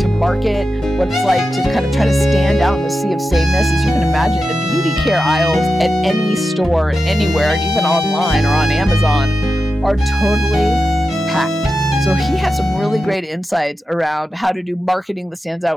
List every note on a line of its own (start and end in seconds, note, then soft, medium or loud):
0.00 1.05 G#1 loud
0.00 1.09 G#2 medium
0.00 0.54 G#4 medium
0.27 0.81 C4 medium
0.54 0.83 G#4 medium
0.82 1.62 C4 medium
0.82 1.62 D#4 medium
0.82 1.65 G#4 medium
1.09 1.37 A2 medium
1.09 1.23 F#5 medium
1.25 1.40 F#5 medium
1.37 1.64 C3 medium
1.37 1.51 G#4 medium
1.52 1.67 F#5 medium
1.64 2.71 C#2 loud
1.64 3.28 C#3 medium
1.64 2.20 G#4 medium
1.64 1.80 C#5 medium
1.79 1.94 B4 medium
1.93 2.47 C#4 medium
1.93 3.00 C#5 loud
2.21 2.48 G#4 medium
2.48 3.28 C#4 medium
2.48 3.28 E4 medium
2.48 3.29 G#4 medium
3.31 4.38 C#2 medium
3.31 3.87 C#3 medium
3.31 3.89 G#5 loud
3.60 4.95 E4 medium
3.86 4.97 E3 medium
3.86 4.94 C#4 medium
3.86 4.44 F#5 medium
4.41 4.69 B2 medium
4.41 4.98 E5 medium
4.69 4.97 C#3 medium
4.97 6.04 D#2 medium
4.97 6.08 D#3 medium
4.97 5.55 D#5 medium
5.26 6.36 D#4 soft
5.53 6.61 F#3 medium
5.53 6.61 B3 medium
5.53 6.11 F#5 medium
6.09 6.61 D#3 medium
6.09 6.51 D#5 medium
6.37 6.61 D#4 medium
6.64 7.71 D#2 medium
6.64 8.28 D#3 medium
6.93 8.28 A#4 medium
6.93 7.51 F5 medium
7.20 7.75 G3 medium
7.20 8.28 D#4 medium
7.50 8.18 G5 medium
7.75 8.03 F3 medium
8.03 8.31 G3 medium
8.20 8.35 G5 medium
8.30 8.83 G#1 medium
8.30 8.83 G#2 medium
8.30 8.87 E3 medium
8.30 8.84 C#4 medium
8.30 8.59 E4 medium
8.30 8.88 G#5 loud
8.35 11.85 G#4 medium
8.60 8.84 E4 medium
8.86 9.97 G#1 medium
8.86 9.94 G#2 medium
8.86 9.66 D#5 medium
9.14 9.94 D#4 medium
9.42 9.94 G#3 medium
9.42 9.94 C4 medium
9.97 11.04 C#2 medium
9.97 10.53 C#3 medium
9.97 10.55 G#5 medium
10.27 11.36 E4 medium
10.54 12.18 E3 medium
10.54 11.93 C#4 medium
10.54 11.09 F#5 medium
11.09 11.61 G#2 medium
11.09 11.67 E5 medium
11.37 11.61 E4 medium
11.63 12.70 C#2 medium
11.63 12.19 C#3 medium
11.63 11.94 A5 loud
11.92 13.14 C#4 medium
11.92 12.21 G#5 medium
12.19 13.02 E3 medium
12.19 13.14 A3 medium
12.19 13.02 F#5 medium
12.76 13.03 D#3 medium
13.04 13.14 E3 medium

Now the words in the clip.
to market, what it's like to kind of try to stand out in a sea of sameness. As you can imagine, the beauty care aisles at any store, anywhere, and even online or on Amazon are totally packed. So, he had some really great insights around how to do marketing that stands out